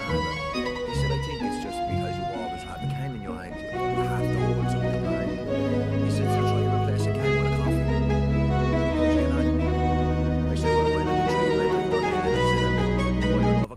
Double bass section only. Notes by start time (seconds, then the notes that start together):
0.10 D#2
0.97 C#2
1.88 F#1
2.81 C#2
3.73 B1
5.47 G#1
7.21 C#2
8.94 D#2
12.34 B1